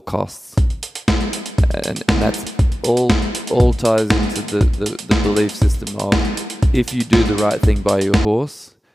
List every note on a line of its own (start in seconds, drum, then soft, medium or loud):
0.58 kick loud
0.58 closed hi-hat medium
0.70 closed hi-hat soft
0.83 closed hi-hat medium
0.95 closed hi-hat medium
1.08 kick loud
1.08 snare loud
1.08 closed hi-hat medium
1.21 closed hi-hat soft
1.33 closed hi-hat medium
1.46 closed hi-hat soft
1.58 kick loud
1.58 closed hi-hat soft
1.71 closed hi-hat soft
1.84 closed hi-hat medium
1.96 closed hi-hat medium
2.09 kick loud
2.09 snare loud
2.09 closed hi-hat medium
2.21 closed hi-hat soft
2.34 closed hi-hat medium
2.47 closed hi-hat medium
2.59 kick loud
2.59 closed hi-hat soft
2.72 closed hi-hat soft
2.84 closed hi-hat medium
2.97 closed hi-hat medium
3.10 kick loud
3.10 snare loud
3.10 closed hi-hat medium
3.22 closed hi-hat soft
3.35 closed hi-hat medium
3.47 closed hi-hat soft
3.60 kick loud
3.60 closed hi-hat soft
3.73 closed hi-hat soft
3.85 closed hi-hat medium
3.98 closed hi-hat soft
4.10 kick loud
4.10 snare loud
4.10 closed hi-hat soft
4.23 closed hi-hat soft
4.36 closed hi-hat medium
4.48 closed hi-hat medium
4.61 kick loud
4.61 closed hi-hat soft
4.73 closed hi-hat soft
4.86 closed hi-hat medium
4.99 closed hi-hat soft
5.11 kick loud
5.11 snare loud
5.11 closed hi-hat soft
5.24 closed hi-hat soft
5.36 closed hi-hat medium
5.49 closed hi-hat soft
5.62 kick loud
5.62 closed hi-hat soft
5.74 closed hi-hat soft
5.87 closed hi-hat medium
5.99 closed hi-hat soft
6.12 kick loud
6.12 snare loud
6.12 closed hi-hat soft
6.25 closed hi-hat soft
6.37 closed hi-hat medium
6.50 closed hi-hat soft
6.62 kick loud
6.62 closed hi-hat soft
6.75 closed hi-hat soft
6.88 closed hi-hat medium
7.00 closed hi-hat soft
7.13 kick loud
7.13 snare loud
7.13 closed hi-hat soft
7.26 closed hi-hat soft
7.38 closed hi-hat medium
7.51 closed hi-hat soft
7.63 kick loud
7.63 closed hi-hat soft
7.76 closed hi-hat soft
7.89 closed hi-hat medium
8.01 closed hi-hat soft
8.14 kick loud
8.14 snare loud
8.14 closed hi-hat soft